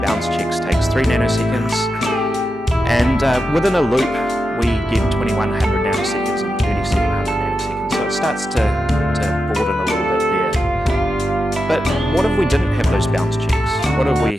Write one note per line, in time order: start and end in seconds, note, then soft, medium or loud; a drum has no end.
0.06 0.68 E2 medium
0.06 1.01 E3 soft
0.06 1.02 G#3 medium
0.06 0.66 B3 medium
0.06 0.67 D4 soft
0.06 1.02 D4 medium
0.06 0.68 F4 soft
0.06 0.75 F4 medium
0.06 0.68 G#4 medium
0.06 0.67 E5 soft
0.06 cross-stick medium
0.06 closed hi-hat medium
0.12 0.74 F4 medium
0.39 closed hi-hat soft
0.72 1.02 G#1 medium
0.72 1.67 G3 medium
0.72 1.67 C4 medium
0.72 1.73 E4 medium
0.72 1.71 E4 medium
0.72 kick medium
0.72 closed hi-hat medium
1.04 2.64 A1 medium
1.04 1.99 A2 soft
1.04 1.64 A3 medium
1.04 1.64 C4 medium
1.04 1.65 E4 medium
1.04 1.65 G4 medium
1.04 1.66 A4 medium
1.04 kick medium
1.04 closed hi-hat medium
1.37 closed hi-hat soft
1.69 2.04 A4 medium
1.69 closed hi-hat soft
1.73 2.04 A4 medium
2.01 2.62 A3 medium
2.01 2.62 C4 soft
2.01 2.63 E4 soft
2.01 2.63 G4 soft
2.01 2.10 G#4 soft
2.01 cross-stick medium
2.01 closed hi-hat medium
2.06 2.42 G4 medium
2.06 2.71 G4 medium
2.11 2.67 A4 medium
2.34 closed hi-hat soft
2.67 2.98 E1 medium
2.67 kick medium
2.67 closed hi-hat medium
2.71 3.03 E4 medium
2.71 3.00 E4 medium
2.99 4.59 F1 medium
2.99 3.61 F3 medium
2.99 3.60 A3 medium
2.99 3.95 A3 medium
2.99 3.60 C4 medium
2.99 3.33 C4 medium
2.99 3.61 D4 medium
2.99 3.32 E4 medium
2.99 3.61 A4 medium
2.99 kick medium
2.99 closed hi-hat medium
3.04 3.35 E4 medium
3.34 4.28 C4 medium
3.34 4.00 D4 medium
3.34 3.95 G4 medium
3.34 closed hi-hat soft
3.65 cross-stick soft
3.65 closed hi-hat medium
3.97 4.58 A3 medium
3.97 4.93 A3 medium
3.97 4.59 C4 medium
3.97 4.59 D4 soft
3.97 4.94 D4 medium
3.97 4.59 F4 medium
3.97 4.06 G4 soft
3.97 cross-stick medium
3.97 closed hi-hat medium
4.02 4.66 F4 medium
4.02 4.68 F4 medium
4.07 4.63 A4 medium
4.29 closed hi-hat soft
4.62 4.93 F#1 medium
4.62 5.59 B3 medium
4.62 kick medium
4.62 closed hi-hat medium
4.67 5.64 E4 medium
4.67 5.67 E4 medium
4.95 6.56 G1 medium
4.95 5.91 G2 soft
4.95 5.58 F3 medium
4.95 5.57 G3 medium
4.95 5.03 A#3 soft
4.95 5.57 D4 medium
4.95 5.58 G4 medium
4.95 kick medium
4.95 closed hi-hat medium
5.03 5.60 B3 medium
5.29 closed hi-hat soft
5.60 kick medium
5.60 cross-stick soft
5.60 closed hi-hat medium
5.64 5.97 A4 medium
5.64 5.94 A4 medium
5.93 6.54 G3 medium
5.93 6.01 A3 soft
5.93 6.55 D4 soft
5.93 6.56 F4 soft
5.93 6.56 G4 medium
5.93 cross-stick medium
5.93 closed hi-hat medium
5.97 6.90 B3 medium
5.97 6.58 B3 soft
5.97 6.90 D4 medium
5.97 6.62 G4 medium
5.97 6.63 G4 medium
6.26 closed hi-hat soft
6.59 6.91 F#1 medium
6.59 kick medium
6.59 closed hi-hat medium
6.63 6.94 F4 medium
6.63 6.95 F4 medium
6.91 8.53 G1 medium
6.91 7.87 G2 soft
6.91 7.52 G3 medium
6.91 7.53 B3 medium
6.91 7.53 D4 medium
6.91 7.54 F4 medium
6.91 7.00 G#4 medium
6.91 kick medium
6.91 closed hi-hat medium
6.95 7.89 B3 medium
6.95 7.89 D4 medium
6.95 7.25 F4 medium
6.95 7.27 F4 medium
7.00 7.57 A4 medium
7.25 7.92 A4 medium
7.25 7.66 A4 medium
7.25 closed hi-hat soft
7.59 cross-stick soft
7.59 closed hi-hat medium
7.91 8.52 G3 medium
7.91 8.52 B3 soft
7.91 8.88 B3 medium
7.91 8.53 D4 medium
7.91 8.87 D4 medium
7.91 8.53 F4 soft
7.91 8.57 G4 medium
7.91 8.53 A4 medium
7.91 cross-stick medium
7.91 closed hi-hat medium
7.95 8.55 G4 medium
8.23 closed hi-hat soft
8.57 8.88 C#2 medium
8.57 9.53 A3 medium
8.57 9.53 C4 medium
8.57 9.52 F4 medium
8.57 kick medium
8.57 closed hi-hat medium
8.61 9.58 F4 medium
8.89 10.50 D2 medium
8.89 9.85 D3 medium
8.89 9.50 A3 medium
8.89 9.51 C4 medium
8.89 9.51 D4 medium
8.89 9.51 F4 medium
8.89 8.98 G#4 medium
8.89 kick medium
8.89 closed hi-hat medium
8.99 9.55 A4 medium
9.23 closed hi-hat soft
9.55 9.90 B4 medium
9.55 cross-stick soft
9.55 closed hi-hat soft
9.87 10.48 A3 medium
9.87 10.49 C4 soft
9.87 10.49 D4 soft
9.87 10.50 F4 medium
9.87 9.96 G4 soft
9.87 10.56 A4 medium
9.87 cross-stick medium
9.87 closed hi-hat medium
9.92 10.85 C4 medium
9.92 10.57 F4 medium
9.92 10.56 A4 medium
9.96 10.53 A4 medium
10.20 closed hi-hat soft
10.53 10.85 F#1 medium
10.53 10.86 F4 medium
10.53 kick medium
10.53 closed hi-hat medium
10.58 10.89 F4 medium
10.85 11.82 G1 medium
10.85 11.82 G2 medium
10.85 11.47 G3 medium
10.85 11.47 B3 medium
10.85 11.48 D4 medium
10.85 11.48 F4 medium
10.85 11.49 G4 medium
10.85 kick medium
10.85 closed hi-hat medium
10.90 11.83 B3 medium
10.90 11.83 D4 medium
10.90 11.56 F4 medium
10.90 11.51 F4 medium
11.20 closed hi-hat soft
11.52 cross-stick soft
11.52 closed hi-hat medium
11.56 11.89 E4 medium
11.56 11.88 E4 medium
11.85 12.47 E1 medium
11.85 12.81 F3 medium
11.85 12.47 B3 medium
11.85 12.47 D4 soft
11.85 12.48 E4 soft
11.85 12.48 F4 soft
11.85 12.48 G#4 medium
11.85 cross-stick medium
11.85 closed hi-hat medium
11.89 13.21 F3 medium
11.89 13.21 G#3 medium
11.89 13.57 D4 medium
11.89 13.25 D4 medium
12.17 closed hi-hat soft
12.50 12.82 G#1 medium
12.50 kick medium
12.50 closed hi-hat medium
12.84 13.79 A1 medium
12.84 13.80 A2 medium
12.84 13.46 C4 medium
12.84 13.47 E4 medium
12.84 13.47 G4 medium
12.84 12.93 G#4 medium
12.84 kick medium
12.84 closed hi-hat medium
12.94 13.50 A5 medium
13.18 closed hi-hat soft
13.49 13.78 A4 medium
13.49 13.82 A4 medium
13.49 kick medium
13.49 cross-stick soft
13.49 closed hi-hat medium
13.79 13.85 F4 medium
13.79 closed hi-hat medium
13.84 14.31 D2 medium
13.84 14.31 D3 soft
13.84 14.31 A3 medium
13.84 14.31 C4 medium
13.84 14.31 D4 soft
13.84 14.31 D#4 soft
13.84 14.19 F#4 medium
13.84 14.31 F#4 soft
13.84 14.31 F#4 medium
13.84 14.31 A4 medium
13.84 cross-stick medium
14.16 14.31 D#4 medium
14.16 closed hi-hat soft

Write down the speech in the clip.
bounds checks takes three nanoseconds. And uh, within a loop, we get 2100 nanoseconds and 3700 nanoseconds. So it starts to, to broaden a little bit there. But what if we didn't have those bounds checks? What if we